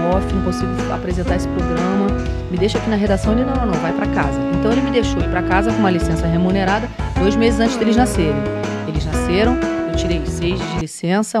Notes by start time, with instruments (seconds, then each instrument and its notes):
Already playing: alto saxophone B3, vibraphone B4
0.12 fingered electric bass F#1, upright piano B3 E4 F#4 G#4, alto saxophone B3, vibraphone B4, kick, ride
0.30 alto saxophone B3, vibraphone B4, kick, ride
0.60 fingered electric bass G#1, ride
0.79 clean electric guitar F#3 B3 E4 G#4, snare, ride
1.10 fingered electric bass F#1, kick, open hi-hat, ride
1.24 fingered electric bass E1, upright piano B3 E4 F#4 G#4, alto saxophone C4, vibraphone C5 C#5, kick, hi-hat pedal, ride
1.28 alto saxophone C#4
1.59 alto saxophone B3, vibraphone B4, kick, snare, ride
1.76 clean electric guitar F#3 B3 E4 G#4, snare, ride
1.91 upright piano B3 E4 F#4 G#4, muted fingered electric bass stroke
2.08 fingered electric bass F#1, upright piano B3 E4 F#4 B4, kick, ride
2.17 snare
2.26 kick, ride
2.56 fingered electric bass G#1, upright piano E5 G#5, ride
2.74 clean electric guitar F#3 B3 E4 G#4, upright piano D#5 F#5, snare, ride
3.06 fingered electric bass G#1, upright piano C#5 E5, kick, open hi-hat, ride
3.23 fingered electric bass A1, upright piano A3 C4 E4 A4, alto saxophone B3, vibraphone B4, kick, hi-hat pedal, ride
3.30 upright piano C#4
3.55 kick, ride
3.72 clean electric guitar A3 C#4 E4 A4, alto saxophone C#4, vibraphone C#5, snare, ride
3.88 upright piano A3 C#4 E4 A4, muted fingered electric bass stroke
4.04 fingered electric bass B1, upright piano A3 C#4 E4 A4, kick, ride
4.13 snare
4.22 alto saxophone C#4, vibraphone C#5, kick, ride
4.53 fingered electric bass C#2, ride
4.71 clean electric guitar A3 C#4 E4 A4, snare, ride
5.03 fingered electric bass G#1, kick, ride
5.19 fingered electric bass A1, upright piano A3 C#4 E4 F#4, alto saxophone E4, vibraphone E5, kick, ride
5.51 kick, ride
5.69 fingered electric bass A2, clean electric guitar A3 C#4 E4 A4, snare, ride
5.84 upright piano A3 C#4 E4 F#4
6.00 fingered electric bass E2, upright piano A3 C#4 E4 A4, kick, ride
6.10 snare
6.18 kick, ride
6.49 fingered electric bass A1, ride
6.67 clean electric guitar A3 C#4 E4 A4, snare, ride
6.99 fingered electric bass F#1, clean electric guitar A3 C#4 E4 A4, kick, open hi-hat, ride
7.15 fingered electric bass G#1, upright piano B3 C#4 F4 G#4, alto saxophone C#4, vibraphone C#5, kick, hi-hat pedal, ride
7.47 kick, snare, ride
7.64 clean electric guitar G#3 C#4 F4 B4, alto saxophone G#3, vibraphone G#4, snare, ride
7.80 upright piano B3 C#4 F4 G#4, muted fingered electric bass stroke
7.96 fingered electric bass B1, upright piano B3 C#4 F4 B4, kick, ride
8.06 hollow-body jazz guitar F4 C#5, snare
8.13 fingered electric bass G#2, alto saxophone G#3, hollow-body jazz guitar D#4 B4, vibraphone G#4, kick, ride
8.31 hollow-body jazz guitar B3 G#4
8.45 fingered electric bass G#2, hollow-body jazz guitar G#3 F4, ride
8.55 hollow-body jazz guitar B3 G#4
8.63 clean electric guitar G#3 C#4 F4 B4, snare, ride
8.95 fingered electric bass F1, kick, open hi-hat, ride
9.12 fingered electric bass E1, upright piano F#3 B3 E4 F#4, alto saxophone B3, vibraphone B4, kick, hi-hat pedal, ride
9.44 alto saxophone E4, vibraphone E5, kick, snare, ride
9.61 clean electric guitar B3 E4 F#4 B4, snare, ride
9.77 upright piano F#3 B3 E4 F#4, muted fingered electric bass stroke
9.93 fingered electric bass F#1, upright piano F#3 B3 E4 F#4, kick, ride
10.02 snare
10.11 kick, ride
10.27 fingered electric bass E2
10.42 fingered electric bass C#2, ride
10.51 fingered electric bass B1
10.59 hollow-body jazz guitar G#3 E4, clean electric guitar B3 E4 F#4 B4, snare
10.76 fingered electric bass G#1, hollow-body jazz guitar A3 F#4, snare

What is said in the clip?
off, não consigo apresentar esse programa. Me deixa aqui na redação. Ele, não, não, não, vai para casa. Então ele me deixou ir para casa com uma licença remunerada dois meses antes deles nascerem. Eles nasceram, eu tirei seis de licença,